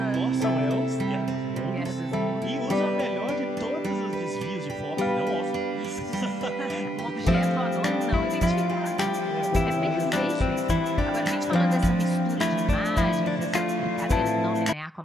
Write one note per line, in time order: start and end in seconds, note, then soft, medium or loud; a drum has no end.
0.00 0.40 C3 medium
0.00 0.99 G3 medium
0.00 0.38 C4 medium
0.00 1.26 C4 medium
0.00 0.13 E4 medium
0.00 0.38 A4 medium
0.00 0.41 A4 medium
0.00 0.39 E5 medium
0.14 0.70 E4 medium
0.41 1.55 C3 medium
0.41 2.09 C4 medium
0.41 1.84 A4 medium
0.41 2.10 A4 medium
0.41 2.11 E5 medium
0.71 2.40 E4 medium
1.00 2.13 G3 medium
1.28 2.77 C4 medium
1.56 2.77 C3 medium
1.85 2.70 A4 medium
2.12 2.70 G3 medium
2.12 2.70 C4 medium
2.12 2.70 A4 soft
2.12 2.71 E5 medium
2.42 2.77 E4 medium
2.68 3.84 G3 medium
2.68 4.93 B3 medium
2.68 4.94 G4 medium
2.68 4.12 B4 medium
2.72 4.95 D5 medium
2.99 4.69 G4 medium
3.29 3.56 D4 medium
3.57 4.40 D4 medium
3.85 4.98 G3 medium
4.13 4.98 B4 medium
4.41 5.53 D4 medium
4.70 5.26 G4 medium
4.97 6.13 G3 medium
4.97 7.22 B3 medium
4.97 7.23 G4 medium
4.97 6.40 B4 medium
5.01 7.24 F5 medium
5.27 6.98 G4 medium
5.54 5.83 D4 medium
5.84 6.69 D4 soft
6.13 7.83 G3 medium
6.41 7.33 B4 medium
6.70 7.33 D4 medium
6.99 8.44 G4 medium
7.24 8.40 F3 medium
7.24 9.50 A3 medium
7.24 7.84 C4 medium
7.24 9.50 G4 medium
7.24 7.34 E5 medium
7.24 kick medium
7.24 crash medium
7.34 9.55 F5 medium
7.43 shaker medium
7.72 shaker soft
7.84 8.98 G3 medium
7.84 8.11 D4 medium
7.84 finger snap medium
7.84 shaker medium
8.01 shaker soft
8.13 8.42 E4 medium
8.13 kick medium
8.30 shaker soft
8.41 9.54 F3 medium
8.41 8.99 F4 medium
8.41 kick medium
8.41 shaker medium
8.58 shaker soft
8.70 9.61 G4 medium
8.86 shaker medium
8.98 9.61 G3 medium
8.98 9.57 G4 medium
8.98 finger snap loud
8.98 shaker medium
9.14 shaker medium
9.43 shaker medium
9.52 11.49 E3 medium
9.52 10.69 E3 medium
9.52 11.50 C4 medium
9.52 10.09 E4 medium
9.52 11.51 G4 medium
9.52 11.51 E5 medium
9.52 kick medium
9.52 shaker medium
9.71 shaker soft
10.00 shaker soft
10.12 11.25 G3 medium
10.12 10.41 D4 medium
10.12 finger snap loud
10.12 shaker medium
10.29 shaker medium
10.41 10.70 C4 medium
10.41 kick medium
10.57 shaker soft
10.69 11.53 E3 medium
10.69 10.99 E4 medium
10.69 kick medium
10.69 shaker medium
10.86 shaker soft
10.98 11.55 D4 medium
10.98 11.61 G4 medium
10.98 kick medium
11.14 shaker soft
11.26 11.61 G3 medium
11.26 finger snap loud
11.26 shaker medium
11.42 shaker medium
11.52 13.77 F3 medium
11.52 11.81 F3 medium
11.52 12.36 C4 medium
11.52 13.78 D4 medium
11.52 13.79 C5 medium
11.52 13.79 F5 medium
11.56 finger snap soft
11.71 shaker medium
11.82 12.97 F3 medium
11.82 kick medium
11.82 shaker medium
12.00 shaker soft
12.30 shaker soft
12.40 13.54 A3 medium
12.40 12.67 E4 medium
12.40 finger snap medium
12.40 shaker medium
12.58 shaker medium
12.69 12.95 D4 medium
12.69 kick medium
12.69 shaker soft
12.85 shaker medium
12.97 14.18 F3 medium
12.97 13.27 E4 medium
12.97 kick medium
12.97 shaker medium
13.13 shaker soft
13.26 13.35 D4 medium
13.26 14.73 A4 medium
13.42 shaker medium
13.54 14.67 A3 medium
13.54 14.13 F4 loud
13.54 finger snap loud
13.54 shaker medium
13.69 shaker medium
13.98 shaker medium
14.09 14.73 A2 medium
14.09 14.73 C4 medium
14.09 14.64 E4 medium
14.09 14.73 B4 medium
14.09 14.73 A5 medium
14.09 kick loud
14.09 shaker medium
14.26 shaker soft
14.55 shaker soft
14.66 14.73 A3 medium
14.66 14.73 E4 medium
14.66 finger snap loud
14.66 shaker medium